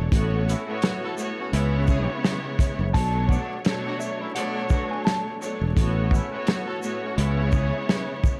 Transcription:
0.00 0.10 C#5 medium
0.11 0.53 A1 loud
0.11 0.62 A2 loud
0.11 0.62 A3 medium
0.11 0.62 B3 medium
0.11 0.63 F#4 medium
0.11 0.63 C#5 loud
0.11 kick loud
0.11 closed hi-hat loud
0.49 0.76 A3 medium
0.49 0.76 C#4 medium
0.49 0.76 E4 loud
0.49 closed hi-hat medium
0.49 shaker medium
0.66 1.14 A2 medium
0.66 1.14 A3 medium
0.66 1.14 B3 medium
0.66 1.15 F#4 medium
0.66 1.15 C#5 loud
0.82 snare loud
0.82 closed hi-hat medium
1.04 1.15 E4 medium
1.04 1.15 F#4 medium
1.04 1.15 A4 medium
1.16 1.52 A2 loud
1.16 1.53 A3 medium
1.16 1.51 B3 medium
1.16 1.53 F#4 medium
1.16 1.52 C#5 loud
1.16 shaker medium
1.38 1.50 A3 medium
1.38 1.50 C#4 medium
1.38 1.50 F#4 medium
1.51 2.06 C#2 loud
1.51 2.83 C#3 loud
1.51 2.84 G#3 medium
1.51 1.81 B3 loud
1.51 2.84 B3 medium
1.51 1.81 C#4 loud
1.51 1.81 E4 loud
1.51 2.84 E4 loud
1.51 2.85 C#5 loud
1.51 closed hi-hat medium
1.88 2.17 C#4 medium
1.88 2.17 E4 medium
1.88 2.17 G#4 loud
1.88 kick medium
1.88 shaker medium
2.24 snare loud
2.24 closed hi-hat medium
2.59 kick loud
2.59 closed hi-hat medium
2.59 shaker medium
2.79 2.90 F#1 medium
2.93 3.36 B1 loud
2.93 3.59 B2 loud
2.93 3.60 F#3 loud
2.93 3.60 A3 medium
2.93 3.60 D4 medium
2.93 3.60 C#5 loud
2.93 3.26 A5 loud
2.93 kick loud
2.93 closed hi-hat loud
3.28 3.57 A3 medium
3.28 3.57 B3 medium
3.28 3.57 D4 loud
3.28 3.61 F#5 medium
3.28 kick loud
3.28 shaker medium
3.64 4.30 B2 loud
3.64 4.30 F#3 medium
3.64 4.31 A3 medium
3.64 4.31 D4 loud
3.64 4.31 C#5 loud
3.64 snare loud
3.64 closed hi-hat medium
3.86 3.97 B3 medium
3.86 3.97 D4 medium
3.86 3.97 F#4 medium
4.00 4.18 E5 medium
4.00 shaker medium
4.19 4.32 A3 medium
4.19 4.32 C#4 medium
4.19 4.32 E4 medium
4.34 5.33 B2 medium
4.34 5.34 F#3 medium
4.34 4.64 A3 loud
4.34 5.34 A3 loud
4.34 4.64 B3 loud
4.34 4.64 D4 loud
4.34 5.34 D4 medium
4.34 5.34 C#5 loud
4.34 4.87 F#5 medium
4.34 closed hi-hat medium
4.70 4.99 B3 medium
4.70 4.99 D4 medium
4.70 4.99 F#4 medium
4.70 kick medium
4.70 shaker medium
4.91 5.04 G#5 medium
5.05 5.37 A5 medium
5.05 snare loud
5.05 closed hi-hat medium
5.40 5.73 B2 medium
5.40 5.74 F#3 medium
5.40 5.74 A3 medium
5.40 5.74 D4 medium
5.40 5.75 C#5 medium
5.40 shaker medium
5.61 5.73 E1 medium
5.76 6.18 A1 loud
5.76 6.27 A2 loud
5.76 6.27 A3 medium
5.76 6.27 B3 medium
5.76 6.27 F#4 medium
5.76 6.28 C#5 loud
5.76 kick loud
5.76 closed hi-hat loud
6.11 6.40 A3 medium
6.11 6.39 C#4 medium
6.11 6.39 E4 medium
6.11 kick loud
6.11 shaker medium
6.31 6.78 A2 medium
6.31 6.79 A3 medium
6.31 6.79 B3 medium
6.31 6.79 F#4 medium
6.31 6.80 C#5 loud
6.47 snare loud
6.47 closed hi-hat medium
6.66 6.79 E4 medium
6.66 6.79 F#4 medium
6.66 6.79 A4 loud
6.81 7.17 A2 loud
6.81 7.17 A3 medium
6.81 7.16 B3 medium
6.81 7.18 F#4 medium
6.81 7.17 C#5 loud
6.81 shaker medium
7.02 7.15 A3 medium
7.02 7.15 C#4 medium
7.02 7.15 F#4 medium
7.16 7.71 C#2 loud
7.16 8.39 C#3 loud
7.16 8.39 G#3 medium
7.16 7.45 B3 loud
7.16 8.39 B3 medium
7.16 7.45 C#4 medium
7.16 7.46 E4 loud
7.16 8.39 E4 loud
7.16 8.39 C#5 loud
7.16 closed hi-hat medium
7.52 7.81 C#4 medium
7.52 7.81 E4 medium
7.52 7.81 G#4 medium
7.52 kick medium
7.52 shaker medium
7.89 snare loud
7.89 closed hi-hat medium
8.24 kick loud
8.24 shaker medium

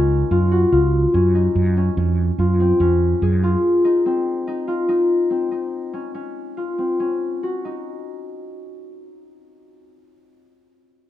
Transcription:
0.00 0.23 C#2 medium
0.00 1.66 A#3 medium
0.00 1.13 C#4 medium
0.00 1.34 D#4 medium
0.00 0.31 F4 medium
0.31 0.64 F#2 medium
0.31 0.58 F4 medium
0.52 0.78 F#4 medium
0.72 1.05 C#2 medium
0.72 2.39 F4 medium
1.14 1.47 F#2 medium
1.14 1.77 C#4 medium
1.35 3.84 D#4 medium
1.55 1.89 F#2 medium
1.77 1.97 C#4 medium
1.97 2.30 F2 medium
1.97 2.66 C#4 medium
2.39 2.72 F#2 medium
2.39 3.43 F4 medium
2.60 2.87 C4 medium
2.80 3.13 F2 medium
2.80 4.12 C#4 medium
3.22 3.55 F#2 medium
3.22 5.50 G#4 medium
3.43 4.67 F4 medium
3.85 4.47 D#4 medium
4.06 5.30 C4 medium
4.47 4.88 D#4 medium
4.68 6.57 F4 medium
4.89 5.51 D#4 medium
5.30 5.99 C4 medium
5.51 7.64 D#4 soft
5.93 6.14 C#4 medium
6.15 6.84 C#4 medium
6.57 7.49 F4 soft
6.78 7.06 C4 soft
7.00 9.89 C#4 medium
7.43 9.87 F#4 soft
7.65 10.35 D#4 medium

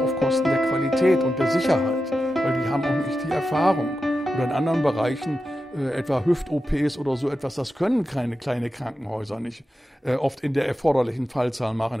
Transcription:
0.22 0.38 C4 medium
0.45 0.78 E4 medium
0.93 1.26 C4 medium
1.40 1.57 E4 medium
1.64 1.97 C4 medium
2.12 2.28 C4 medium
2.36 2.69 E4 medium
2.83 3.16 D4 medium
3.31 3.47 F#4 medium
3.55 3.88 D4 medium
4.02 4.19 D4 medium
4.26 4.59 F#4 medium
4.74 5.07 D4 medium
5.22 5.38 F#4 medium
5.45 5.78 D4 medium
5.92 6.09 D4 medium
6.16 6.49 F#4 medium
6.64 6.97 D4 medium
7.12 7.28 E4 medium
7.36 7.69 D4 medium
7.84 8.00 D4 medium
8.07 8.40 F#4 medium
8.55 8.88 D4 medium
9.02 9.19 E4 medium
9.26 9.59 D4 medium
9.74 9.90 D4 medium
9.97 10.30 F#4 medium

